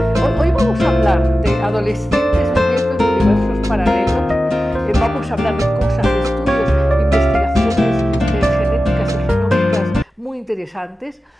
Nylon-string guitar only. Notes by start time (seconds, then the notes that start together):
Already playing: A3
0.16 E4 F4 C5
0.59 A3
0.80 E4 F4 C5
1.46 A#3 D4 A4 C5
2.12 D4 A4 C5
2.34 F3
2.55 D4 A4 C5
2.99 C4 F4 A#4
3.21 G#3
3.86 C4 F4 A#4
4.07 D#3
4.51 C4 F4 A#4
4.94 D#3 A#3 D4 G4
5.38 A#3 D4 G4
5.81 A#2
6.03 A#3 D4 G4
6.46 C#4 F4 G4
6.68 C#3
7.12 C#4 F4 G4
7.55 F3 A3 E4 G4
7.77 A3 E4 G4
8.20 F3 A#3 D4
8.41 C3
8.85 F3 A#3 D4
9.29 G2
9.51 F3 A#3 D4
9.95 F3 A#3 D4